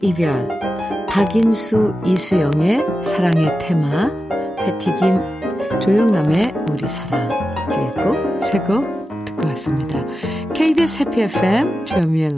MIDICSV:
0, 0, Header, 1, 2, 480
1, 0, Start_track
1, 0, Key_signature, -3, "major"
1, 0, Tempo, 282486
1, 73, Time_signature, 4, 2, 24, 8
1, 7779, Key_signature, -4, "major"
1, 20378, End_track
2, 0, Start_track
2, 0, Title_t, "Upright piano"
2, 0, Program_c, 0, 0
2, 80, Note_on_c, 0, 41, 52
2, 374, Note_on_c, 0, 75, 69
2, 401, Note_on_c, 0, 68, 46
2, 403, Note_on_c, 0, 67, 47
2, 488, Note_off_c, 0, 41, 0
2, 546, Note_on_c, 0, 55, 47
2, 552, Note_on_c, 0, 56, 39
2, 558, Note_on_c, 0, 63, 41
2, 563, Note_on_c, 0, 65, 49
2, 846, Note_on_c, 0, 77, 68
2, 853, Note_off_c, 0, 55, 0
2, 856, Note_off_c, 0, 56, 0
2, 859, Note_off_c, 0, 63, 0
2, 861, Note_off_c, 0, 65, 0
2, 861, Note_off_c, 0, 75, 0
2, 1037, Note_on_c, 0, 79, 76
2, 1047, Note_off_c, 0, 77, 0
2, 1051, Note_on_c, 0, 36, 59
2, 1081, Note_on_c, 0, 75, 57
2, 1083, Note_on_c, 0, 72, 53
2, 1276, Note_off_c, 0, 68, 0
2, 1277, Note_off_c, 0, 67, 0
2, 1328, Note_off_c, 0, 79, 0
2, 1338, Note_on_c, 0, 80, 78
2, 1455, Note_off_c, 0, 36, 0
2, 1527, Note_on_c, 0, 55, 48
2, 1528, Note_on_c, 0, 56, 43
2, 1530, Note_on_c, 0, 63, 42
2, 1534, Note_off_c, 0, 80, 0
2, 1536, Note_on_c, 0, 65, 50
2, 1548, Note_on_c, 0, 79, 76
2, 1824, Note_off_c, 0, 79, 0
2, 1825, Note_off_c, 0, 55, 0
2, 1825, Note_off_c, 0, 56, 0
2, 1827, Note_off_c, 0, 63, 0
2, 1830, Note_off_c, 0, 65, 0
2, 1838, Note_on_c, 0, 82, 88
2, 1956, Note_off_c, 0, 75, 0
2, 1958, Note_off_c, 0, 72, 0
2, 2006, Note_off_c, 0, 82, 0
2, 2007, Note_on_c, 0, 80, 75
2, 2008, Note_on_c, 0, 40, 56
2, 2012, Note_on_c, 0, 71, 53
2, 2023, Note_on_c, 0, 74, 53
2, 2415, Note_off_c, 0, 40, 0
2, 2452, Note_off_c, 0, 80, 0
2, 2466, Note_on_c, 0, 56, 49
2, 2470, Note_on_c, 0, 58, 42
2, 2474, Note_on_c, 0, 64, 51
2, 2477, Note_on_c, 0, 62, 46
2, 2777, Note_off_c, 0, 56, 0
2, 2779, Note_off_c, 0, 58, 0
2, 2781, Note_off_c, 0, 64, 0
2, 2782, Note_off_c, 0, 62, 0
2, 2902, Note_off_c, 0, 71, 0
2, 2909, Note_off_c, 0, 74, 0
2, 2953, Note_on_c, 0, 35, 59
2, 2961, Note_on_c, 0, 47, 57
2, 3369, Note_off_c, 0, 35, 0
2, 3373, Note_off_c, 0, 47, 0
2, 3432, Note_on_c, 0, 56, 47
2, 3439, Note_on_c, 0, 58, 44
2, 3440, Note_on_c, 0, 62, 40
2, 3440, Note_on_c, 0, 64, 55
2, 3741, Note_off_c, 0, 56, 0
2, 3745, Note_off_c, 0, 58, 0
2, 3745, Note_off_c, 0, 62, 0
2, 3745, Note_off_c, 0, 64, 0
2, 3922, Note_on_c, 0, 39, 60
2, 3925, Note_on_c, 0, 55, 59
2, 3937, Note_on_c, 0, 75, 76
2, 3961, Note_on_c, 0, 67, 52
2, 3964, Note_on_c, 0, 70, 54
2, 4335, Note_off_c, 0, 39, 0
2, 4337, Note_off_c, 0, 55, 0
2, 4387, Note_on_c, 0, 55, 46
2, 4395, Note_on_c, 0, 62, 45
2, 4405, Note_on_c, 0, 65, 49
2, 4407, Note_on_c, 0, 63, 43
2, 4643, Note_off_c, 0, 75, 0
2, 4699, Note_off_c, 0, 65, 0
2, 4700, Note_off_c, 0, 55, 0
2, 4705, Note_off_c, 0, 62, 0
2, 4710, Note_off_c, 0, 63, 0
2, 4716, Note_off_c, 0, 67, 0
2, 4725, Note_on_c, 0, 65, 53
2, 4726, Note_on_c, 0, 72, 85
2, 4741, Note_on_c, 0, 67, 55
2, 4843, Note_off_c, 0, 70, 0
2, 4891, Note_on_c, 0, 34, 59
2, 5158, Note_off_c, 0, 72, 0
2, 5177, Note_off_c, 0, 65, 0
2, 5177, Note_off_c, 0, 67, 0
2, 5200, Note_on_c, 0, 74, 95
2, 5202, Note_on_c, 0, 65, 57
2, 5203, Note_on_c, 0, 67, 60
2, 5302, Note_off_c, 0, 34, 0
2, 5363, Note_off_c, 0, 65, 0
2, 5379, Note_on_c, 0, 62, 41
2, 5380, Note_on_c, 0, 55, 46
2, 5381, Note_on_c, 0, 63, 45
2, 5389, Note_on_c, 0, 65, 50
2, 5678, Note_off_c, 0, 62, 0
2, 5679, Note_off_c, 0, 55, 0
2, 5679, Note_off_c, 0, 63, 0
2, 5682, Note_off_c, 0, 74, 0
2, 5683, Note_off_c, 0, 65, 0
2, 5707, Note_on_c, 0, 75, 85
2, 5822, Note_off_c, 0, 67, 0
2, 5842, Note_on_c, 0, 34, 55
2, 5868, Note_off_c, 0, 75, 0
2, 5894, Note_on_c, 0, 77, 81
2, 5896, Note_on_c, 0, 68, 62
2, 5899, Note_on_c, 0, 73, 62
2, 6258, Note_off_c, 0, 34, 0
2, 6331, Note_on_c, 0, 56, 45
2, 6335, Note_on_c, 0, 58, 42
2, 6339, Note_on_c, 0, 61, 50
2, 6636, Note_off_c, 0, 56, 0
2, 6637, Note_off_c, 0, 58, 0
2, 6639, Note_off_c, 0, 61, 0
2, 6650, Note_on_c, 0, 70, 53
2, 6651, Note_on_c, 0, 67, 51
2, 6652, Note_on_c, 0, 75, 71
2, 6660, Note_off_c, 0, 77, 0
2, 6772, Note_off_c, 0, 68, 0
2, 6774, Note_off_c, 0, 73, 0
2, 6827, Note_on_c, 0, 39, 54
2, 7233, Note_off_c, 0, 39, 0
2, 7269, Note_off_c, 0, 75, 0
2, 7301, Note_on_c, 0, 55, 46
2, 7303, Note_off_c, 0, 70, 0
2, 7303, Note_on_c, 0, 61, 41
2, 7314, Note_on_c, 0, 63, 46
2, 7318, Note_on_c, 0, 77, 72
2, 7320, Note_on_c, 0, 73, 50
2, 7328, Note_on_c, 0, 70, 49
2, 7531, Note_off_c, 0, 67, 0
2, 7602, Note_off_c, 0, 55, 0
2, 7603, Note_off_c, 0, 61, 0
2, 7608, Note_off_c, 0, 63, 0
2, 7757, Note_off_c, 0, 73, 0
2, 7762, Note_off_c, 0, 70, 0
2, 7773, Note_on_c, 0, 79, 87
2, 7787, Note_on_c, 0, 72, 65
2, 7797, Note_on_c, 0, 44, 60
2, 7801, Note_on_c, 0, 70, 64
2, 7803, Note_off_c, 0, 77, 0
2, 8199, Note_off_c, 0, 44, 0
2, 8223, Note_off_c, 0, 79, 0
2, 8257, Note_on_c, 0, 80, 90
2, 8270, Note_on_c, 0, 56, 50
2, 8273, Note_on_c, 0, 60, 46
2, 8275, Note_on_c, 0, 58, 47
2, 8283, Note_on_c, 0, 67, 55
2, 8514, Note_off_c, 0, 70, 0
2, 8514, Note_off_c, 0, 72, 0
2, 8521, Note_off_c, 0, 80, 0
2, 8528, Note_on_c, 0, 77, 98
2, 8540, Note_on_c, 0, 70, 65
2, 8540, Note_on_c, 0, 72, 64
2, 8567, Note_off_c, 0, 56, 0
2, 8569, Note_off_c, 0, 58, 0
2, 8569, Note_off_c, 0, 60, 0
2, 8573, Note_off_c, 0, 67, 0
2, 8754, Note_on_c, 0, 39, 60
2, 9158, Note_off_c, 0, 39, 0
2, 9208, Note_on_c, 0, 75, 78
2, 9226, Note_on_c, 0, 56, 52
2, 9235, Note_off_c, 0, 77, 0
2, 9236, Note_on_c, 0, 58, 48
2, 9240, Note_on_c, 0, 60, 47
2, 9249, Note_on_c, 0, 67, 54
2, 9293, Note_off_c, 0, 75, 0
2, 9434, Note_off_c, 0, 70, 0
2, 9434, Note_off_c, 0, 72, 0
2, 9511, Note_on_c, 0, 73, 81
2, 9525, Note_off_c, 0, 56, 0
2, 9530, Note_off_c, 0, 58, 0
2, 9532, Note_off_c, 0, 60, 0
2, 9537, Note_off_c, 0, 67, 0
2, 9689, Note_on_c, 0, 36, 64
2, 9692, Note_off_c, 0, 73, 0
2, 9693, Note_on_c, 0, 48, 65
2, 9695, Note_on_c, 0, 72, 78
2, 9724, Note_on_c, 0, 66, 57
2, 9727, Note_on_c, 0, 63, 57
2, 10104, Note_off_c, 0, 36, 0
2, 10106, Note_off_c, 0, 48, 0
2, 10140, Note_off_c, 0, 72, 0
2, 10159, Note_off_c, 0, 63, 0
2, 10165, Note_on_c, 0, 72, 78
2, 10172, Note_on_c, 0, 58, 51
2, 10177, Note_on_c, 0, 60, 46
2, 10184, Note_on_c, 0, 63, 56
2, 10407, Note_on_c, 0, 73, 73
2, 10434, Note_off_c, 0, 66, 0
2, 10448, Note_on_c, 0, 69, 53
2, 10459, Note_on_c, 0, 66, 53
2, 10464, Note_off_c, 0, 72, 0
2, 10478, Note_off_c, 0, 58, 0
2, 10480, Note_off_c, 0, 60, 0
2, 10484, Note_off_c, 0, 63, 0
2, 10654, Note_on_c, 0, 35, 66
2, 11067, Note_off_c, 0, 35, 0
2, 11120, Note_on_c, 0, 56, 48
2, 11126, Note_on_c, 0, 59, 46
2, 11129, Note_on_c, 0, 57, 48
2, 11131, Note_on_c, 0, 61, 46
2, 11138, Note_on_c, 0, 63, 56
2, 11327, Note_off_c, 0, 73, 0
2, 11348, Note_off_c, 0, 69, 0
2, 11354, Note_off_c, 0, 66, 0
2, 11432, Note_off_c, 0, 56, 0
2, 11435, Note_off_c, 0, 59, 0
2, 11437, Note_off_c, 0, 57, 0
2, 11437, Note_off_c, 0, 61, 0
2, 11441, Note_off_c, 0, 63, 0
2, 11605, Note_on_c, 0, 34, 67
2, 12022, Note_off_c, 0, 34, 0
2, 12092, Note_on_c, 0, 56, 56
2, 12092, Note_on_c, 0, 58, 48
2, 12096, Note_on_c, 0, 61, 52
2, 12097, Note_on_c, 0, 60, 51
2, 12105, Note_on_c, 0, 63, 62
2, 12107, Note_on_c, 0, 77, 87
2, 12366, Note_off_c, 0, 77, 0
2, 12396, Note_on_c, 0, 73, 66
2, 12397, Note_off_c, 0, 58, 0
2, 12398, Note_off_c, 0, 56, 0
2, 12399, Note_on_c, 0, 72, 68
2, 12400, Note_off_c, 0, 60, 0
2, 12400, Note_off_c, 0, 61, 0
2, 12404, Note_off_c, 0, 63, 0
2, 12410, Note_on_c, 0, 80, 97
2, 12573, Note_on_c, 0, 29, 64
2, 12853, Note_on_c, 0, 82, 98
2, 12889, Note_off_c, 0, 80, 0
2, 12938, Note_off_c, 0, 82, 0
2, 12985, Note_off_c, 0, 29, 0
2, 13029, Note_on_c, 0, 56, 52
2, 13035, Note_on_c, 0, 60, 47
2, 13037, Note_on_c, 0, 58, 50
2, 13040, Note_on_c, 0, 61, 49
2, 13049, Note_on_c, 0, 63, 59
2, 13069, Note_off_c, 0, 73, 0
2, 13076, Note_off_c, 0, 72, 0
2, 13085, Note_on_c, 0, 80, 84
2, 13094, Note_on_c, 0, 73, 60
2, 13101, Note_on_c, 0, 72, 64
2, 13346, Note_off_c, 0, 56, 0
2, 13348, Note_off_c, 0, 60, 0
2, 13349, Note_off_c, 0, 58, 0
2, 13351, Note_off_c, 0, 61, 0
2, 13356, Note_off_c, 0, 63, 0
2, 13519, Note_off_c, 0, 80, 0
2, 13521, Note_on_c, 0, 39, 67
2, 13521, Note_on_c, 0, 55, 67
2, 13524, Note_off_c, 0, 73, 0
2, 13528, Note_off_c, 0, 72, 0
2, 13563, Note_on_c, 0, 77, 84
2, 13589, Note_on_c, 0, 70, 65
2, 13590, Note_on_c, 0, 73, 58
2, 13805, Note_on_c, 0, 75, 81
2, 13813, Note_off_c, 0, 77, 0
2, 13821, Note_off_c, 0, 70, 0
2, 13836, Note_on_c, 0, 67, 56
2, 13846, Note_on_c, 0, 70, 60
2, 13938, Note_off_c, 0, 39, 0
2, 13938, Note_off_c, 0, 55, 0
2, 13996, Note_on_c, 0, 55, 50
2, 14003, Note_on_c, 0, 61, 48
2, 14004, Note_on_c, 0, 60, 48
2, 14007, Note_on_c, 0, 65, 58
2, 14010, Note_on_c, 0, 63, 48
2, 14257, Note_off_c, 0, 75, 0
2, 14308, Note_off_c, 0, 55, 0
2, 14310, Note_on_c, 0, 77, 87
2, 14311, Note_off_c, 0, 61, 0
2, 14312, Note_off_c, 0, 60, 0
2, 14313, Note_off_c, 0, 65, 0
2, 14314, Note_off_c, 0, 73, 0
2, 14315, Note_off_c, 0, 63, 0
2, 14318, Note_off_c, 0, 70, 0
2, 14340, Note_on_c, 0, 73, 58
2, 14344, Note_on_c, 0, 70, 56
2, 14492, Note_on_c, 0, 34, 64
2, 14719, Note_off_c, 0, 67, 0
2, 14903, Note_off_c, 0, 34, 0
2, 14971, Note_on_c, 0, 55, 48
2, 14979, Note_on_c, 0, 60, 45
2, 14982, Note_on_c, 0, 61, 43
2, 14989, Note_on_c, 0, 63, 44
2, 14992, Note_on_c, 0, 65, 57
2, 15195, Note_off_c, 0, 77, 0
2, 15211, Note_off_c, 0, 73, 0
2, 15214, Note_off_c, 0, 70, 0
2, 15274, Note_off_c, 0, 55, 0
2, 15278, Note_off_c, 0, 60, 0
2, 15279, Note_off_c, 0, 61, 0
2, 15283, Note_off_c, 0, 63, 0
2, 15284, Note_off_c, 0, 65, 0
2, 15458, Note_on_c, 0, 44, 63
2, 15865, Note_off_c, 0, 44, 0
2, 15927, Note_on_c, 0, 56, 52
2, 15933, Note_on_c, 0, 60, 48
2, 15936, Note_on_c, 0, 58, 48
2, 15946, Note_on_c, 0, 65, 58
2, 16231, Note_off_c, 0, 56, 0
2, 16234, Note_off_c, 0, 60, 0
2, 16235, Note_off_c, 0, 58, 0
2, 16240, Note_off_c, 0, 65, 0
2, 16411, Note_on_c, 0, 39, 68
2, 16414, Note_on_c, 0, 51, 64
2, 16819, Note_off_c, 0, 39, 0
2, 16821, Note_off_c, 0, 51, 0
2, 16888, Note_on_c, 0, 56, 53
2, 16890, Note_on_c, 0, 58, 50
2, 16891, Note_on_c, 0, 60, 47
2, 16894, Note_on_c, 0, 65, 57
2, 17189, Note_off_c, 0, 56, 0
2, 17190, Note_off_c, 0, 58, 0
2, 17190, Note_off_c, 0, 60, 0
2, 17192, Note_off_c, 0, 65, 0
2, 17383, Note_on_c, 0, 41, 64
2, 17388, Note_on_c, 0, 57, 65
2, 17784, Note_off_c, 0, 41, 0
2, 17787, Note_off_c, 0, 57, 0
2, 17837, Note_on_c, 0, 57, 49
2, 17845, Note_on_c, 0, 61, 48
2, 17850, Note_on_c, 0, 63, 45
2, 17851, Note_on_c, 0, 65, 61
2, 18142, Note_off_c, 0, 57, 0
2, 18146, Note_off_c, 0, 61, 0
2, 18149, Note_off_c, 0, 63, 0
2, 18149, Note_off_c, 0, 65, 0
2, 18318, Note_on_c, 0, 36, 70
2, 18729, Note_off_c, 0, 36, 0
2, 18791, Note_on_c, 0, 57, 54
2, 18792, Note_on_c, 0, 61, 46
2, 18797, Note_on_c, 0, 63, 47
2, 18797, Note_on_c, 0, 65, 58
2, 19097, Note_off_c, 0, 57, 0
2, 19097, Note_off_c, 0, 61, 0
2, 19100, Note_off_c, 0, 63, 0
2, 19100, Note_off_c, 0, 65, 0
2, 19263, Note_on_c, 0, 80, 99
2, 19284, Note_on_c, 0, 34, 64
2, 19286, Note_on_c, 0, 46, 70
2, 19296, Note_on_c, 0, 72, 68
2, 19304, Note_on_c, 0, 73, 71
2, 19690, Note_off_c, 0, 34, 0
2, 19691, Note_off_c, 0, 46, 0
2, 19756, Note_on_c, 0, 56, 54
2, 19757, Note_on_c, 0, 58, 51
2, 19760, Note_on_c, 0, 63, 57
2, 19761, Note_on_c, 0, 60, 47
2, 19768, Note_on_c, 0, 61, 49
2, 20057, Note_off_c, 0, 56, 0
2, 20058, Note_off_c, 0, 58, 0
2, 20060, Note_off_c, 0, 60, 0
2, 20060, Note_off_c, 0, 63, 0
2, 20064, Note_off_c, 0, 61, 0
2, 20178, Note_off_c, 0, 72, 0
2, 20182, Note_off_c, 0, 73, 0
2, 20227, Note_on_c, 0, 79, 97
2, 20232, Note_on_c, 0, 29, 68
2, 20257, Note_off_c, 0, 80, 0
2, 20259, Note_on_c, 0, 72, 66
2, 20272, Note_on_c, 0, 73, 70
2, 20312, Note_off_c, 0, 79, 0
2, 20378, Note_off_c, 0, 29, 0
2, 20378, Note_off_c, 0, 72, 0
2, 20378, Note_off_c, 0, 73, 0
2, 20378, End_track
0, 0, End_of_file